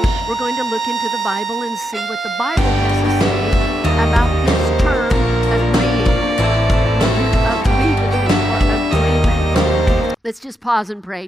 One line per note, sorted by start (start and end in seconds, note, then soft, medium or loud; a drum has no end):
0.00 1.93 A#5 loud
0.00 kick loud
0.04 crash loud
1.94 2.59 F5 medium
2.55 3.63 G1 medium
2.55 3.20 G2 medium
2.55 3.20 D3 medium
2.55 3.05 G3 loud
2.55 3.04 B3 loud
2.55 3.04 D4 loud
2.55 5.08 G4 medium
2.55 3.03 G4 loud
2.55 3.82 B4 medium
2.55 3.03 B4 medium
2.55 3.82 D5 medium
2.55 3.05 G5 medium
2.55 3.82 B5 medium
2.55 kick loud
2.55 crash loud
2.55 crash medium
2.89 crash medium
3.04 3.21 G3 medium
3.04 3.21 B3 medium
3.04 3.22 D4 medium
3.04 3.22 G4 medium
3.04 3.20 B4 medium
3.04 3.22 G5 medium
3.21 3.83 G2 medium
3.21 3.83 D3 medium
3.21 3.51 G3 loud
3.21 3.51 B3 medium
3.21 3.52 D4 loud
3.21 3.53 G4 loud
3.21 3.53 B4 medium
3.21 3.86 E5 loud
3.21 snare loud
3.21 crash medium
3.52 3.68 G3 medium
3.52 3.68 B3 medium
3.52 3.68 D4 medium
3.52 3.67 G4 medium
3.52 3.85 B4 medium
3.52 kick medium
3.52 crash medium
3.68 muted clean electric guitar stroke medium
3.84 4.90 D#2 medium
3.84 4.32 D#3 medium
3.84 4.14 G3 loud
3.84 4.01 A#3 loud
3.84 3.99 D#4 loud
3.84 3.98 G4 loud
3.84 6.36 A#4 medium
3.84 4.16 A#4 medium
3.84 4.48 D#5 medium
3.84 5.10 D#5 medium
3.84 6.36 A#5 medium
3.84 crash medium
3.99 4.16 A#3 medium
3.99 4.16 D#4 medium
3.99 4.17 G4 medium
4.16 4.47 G3 medium
4.16 4.33 A#3 medium
4.16 4.32 D#4 medium
4.16 4.31 G4 medium
4.16 4.47 A#4 medium
4.16 kick medium
4.16 crash medium
4.32 4.48 A#3 medium
4.32 4.48 D#4 medium
4.32 4.49 G4 medium
4.46 5.09 D#3 medium
4.46 4.79 G3 medium
4.46 4.80 A#3 medium
4.46 4.81 D#4 medium
4.46 4.62 A#4 medium
4.46 5.11 C5 medium
4.46 snare loud
4.46 crash medium
4.51 4.81 G4 medium
4.63 4.78 A#3 soft
4.63 4.79 D#4 soft
4.63 4.79 A#4 medium
4.80 4.97 G3 medium
4.80 4.96 A#3 medium
4.80 4.96 D#4 medium
4.80 4.96 G4 medium
4.80 4.93 A#4 medium
4.80 kick medium
4.80 crash medium
4.94 5.09 A#3 soft
4.94 5.10 D#4 soft
4.94 5.10 A#4 medium
4.94 muted clean electric guitar stroke soft
5.10 6.17 A#1 medium
5.10 5.73 A#2 loud
5.10 5.74 D3 loud
5.10 5.60 F3 loud
5.10 5.60 A#3 loud
5.10 6.37 F4 medium
5.10 5.74 A#4 medium
5.10 6.37 D5 medium
5.10 kick loud
5.10 crash medium
5.14 5.59 D4 loud
5.14 5.58 A#4 loud
5.43 crash medium
5.59 5.74 F3 medium
5.59 5.75 A#3 medium
5.59 5.76 D4 medium
5.59 5.76 A#4 medium
5.73 6.36 A#2 medium
5.73 6.37 D3 loud
5.73 6.05 F3 medium
5.73 6.06 A#3 medium
5.73 7.01 D5 loud
5.73 snare loud
5.73 crash medium
5.77 6.07 D4 loud
5.77 6.08 A#4 loud
6.05 6.22 F3 medium
6.05 6.22 A#3 medium
6.05 6.22 D4 medium
6.05 6.21 A#4 medium
6.05 kick medium
6.05 crash medium
6.23 muted clean electric guitar stroke medium
6.38 7.44 A1 medium
6.38 6.86 A2 medium
6.38 6.70 E3 medium
6.38 6.69 A3 medium
6.38 6.56 C4 loud
6.38 7.64 E4 medium
6.38 6.55 E4 loud
6.38 7.64 A4 medium
6.38 6.53 A4 loud
6.38 7.64 C5 medium
6.38 7.64 A5 medium
6.38 crash medium
6.54 6.71 C4 medium
6.54 6.71 E4 medium
6.54 6.72 A4 medium
6.70 7.02 E3 medium
6.70 7.01 A3 medium
6.70 6.87 C4 medium
6.70 6.86 E4 medium
6.70 6.85 A4 medium
6.70 kick medium
6.70 crash medium
6.86 7.02 C4 medium
6.86 7.03 E4 medium
6.86 7.03 A4 medium
7.00 7.63 A2 medium
7.00 7.32 E3 medium
7.00 7.18 A3 medium
7.00 7.34 C4 loud
7.00 7.62 E5 loud
7.00 snare loud
7.00 crash medium
7.04 7.34 E4 medium
7.04 7.35 A4 medium
7.18 7.32 A3 soft
7.18 7.33 C4 soft
7.18 7.34 E4 medium
7.18 7.34 A4 medium
7.33 7.49 E3 medium
7.33 7.49 A3 medium
7.33 7.49 C4 medium
7.33 7.49 E4 medium
7.33 7.48 A4 medium
7.33 kick medium
7.33 crash medium
7.49 7.64 A3 soft
7.49 7.65 C4 medium
7.49 7.65 E4 medium
7.49 7.65 A4 medium
7.49 muted clean electric guitar stroke medium
7.49 snare soft
7.63 8.71 G1 loud
7.63 8.27 G2 loud
7.63 8.28 D3 loud
7.63 8.13 G3 loud
7.63 8.13 B3 loud
7.63 8.12 D4 loud
7.63 10.14 G4 medium
7.63 8.91 B4 medium
7.63 7.79 B4 medium
7.63 8.91 D5 medium
7.63 8.08 G5 loud
7.63 8.91 B5 medium
7.63 kick loud
7.63 crash medium
7.67 8.11 G4 loud
7.80 8.13 G3 soft
7.80 8.13 B3 soft
7.80 8.12 D4 medium
7.80 8.12 B4 medium
7.97 crash medium
8.10 8.28 B3 medium
8.10 8.29 D4 medium
8.10 8.29 G4 medium
8.10 8.29 B4 medium
8.10 8.28 G5 medium
8.15 8.28 G3 medium
8.27 8.90 G2 medium
8.27 8.90 D3 medium
8.27 8.59 G3 medium
8.27 8.59 B3 loud
8.27 8.60 D4 medium
8.27 8.61 B4 medium
8.27 8.93 E5 loud
8.27 snare loud
8.27 crash medium
8.31 8.61 G4 loud
8.60 8.76 G3 medium
8.60 8.76 B3 medium
8.60 8.76 D4 medium
8.60 8.75 G4 medium
8.60 8.93 B4 medium
8.60 kick medium
8.60 crash medium
8.77 muted clean electric guitar stroke medium
8.91 9.98 D#2 loud
8.91 9.39 D#3 loud
8.91 9.21 G3 loud
8.91 9.09 A#3 loud
8.91 9.07 D#4 loud
8.91 9.06 G4 loud
8.91 10.14 A#4 medium
8.91 9.56 D#5 loud
8.91 10.14 D#5 medium
8.91 10.14 A#5 medium
8.91 crash medium
8.95 9.25 A#4 medium
9.08 9.22 A#3 medium
9.08 9.23 D#4 medium
9.08 9.24 G4 medium
9.23 9.54 G3 medium
9.23 9.40 A#3 medium
9.23 9.38 D#4 medium
9.23 9.37 G4 medium
9.23 9.57 A#4 medium
9.23 kick loud
9.23 crash medium
9.38 9.55 A#3 medium
9.38 9.55 D#4 medium
9.38 9.56 G4 medium
9.54 10.14 D#3 medium
9.54 9.85 G3 medium
9.54 9.86 A#3 loud
9.54 9.87 D#4 loud
9.54 9.87 G4 loud
9.54 9.70 A#4 medium
9.54 10.14 C5 loud
9.54 snare loud
9.54 crash medium
9.71 9.87 A#3 soft
9.71 9.88 D#4 soft
9.71 9.87 A#4 medium
9.86 10.02 G3 medium
9.86 10.02 A#3 medium
9.86 10.02 D#4 medium
9.86 10.02 G4 medium
9.86 10.02 A#4 medium
9.86 kick medium
9.86 crash medium
10.03 10.14 A#3 soft
10.03 10.14 D#4 medium
10.03 10.14 A#4 medium
10.03 muted clean electric guitar stroke soft